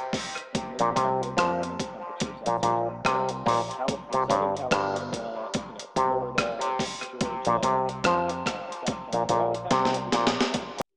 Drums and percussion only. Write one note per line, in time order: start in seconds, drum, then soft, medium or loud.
0.13 kick loud
0.13 open hi-hat medium
0.38 closed hi-hat soft
0.55 kick loud
0.55 closed hi-hat medium
0.79 closed hi-hat medium
0.96 kick medium
0.96 closed hi-hat medium
1.23 closed hi-hat soft
1.38 kick loud
1.38 cross-stick loud
1.38 closed hi-hat medium
1.63 closed hi-hat soft
1.80 kick medium
1.80 closed hi-hat medium
2.20 kick loud
2.20 closed hi-hat medium
2.46 closed hi-hat medium
2.63 kick medium
2.63 closed hi-hat medium
3.05 kick medium
3.05 cross-stick loud
3.05 closed hi-hat medium
3.29 closed hi-hat medium
3.46 kick medium
3.46 open hi-hat medium
3.71 closed hi-hat soft
3.88 kick loud
3.88 closed hi-hat medium
4.13 closed hi-hat medium
4.30 kick medium
4.30 closed hi-hat medium
4.57 closed hi-hat soft
4.71 kick loud
4.71 cross-stick loud
4.71 closed hi-hat medium
4.96 closed hi-hat soft
5.13 kick medium
5.13 closed hi-hat medium
5.54 kick loud
5.54 closed hi-hat medium
5.79 closed hi-hat medium
5.96 kick medium
5.96 closed hi-hat medium
6.38 kick loud
6.38 cross-stick medium
6.38 closed hi-hat medium
6.61 closed hi-hat medium
6.79 kick medium
6.79 open hi-hat medium
7.03 closed hi-hat soft
7.21 kick loud
7.21 closed hi-hat medium
7.45 closed hi-hat medium
7.63 kick medium
7.63 closed hi-hat medium
7.89 closed hi-hat soft
8.04 kick loud
8.04 cross-stick loud
8.04 closed hi-hat medium
8.29 closed hi-hat soft
8.46 kick medium
8.46 cross-stick medium
8.46 closed hi-hat medium
8.72 closed hi-hat soft
8.87 kick loud
8.87 closed hi-hat medium
9.13 closed hi-hat medium
9.29 kick medium
9.29 closed hi-hat medium
9.54 closed hi-hat soft
9.71 kick loud
9.71 snare medium
9.71 closed hi-hat medium
9.85 snare medium
9.94 closed hi-hat medium
10.12 snare medium
10.12 closed hi-hat medium
10.27 snare loud
10.41 snare medium
10.54 kick loud
10.54 closed hi-hat medium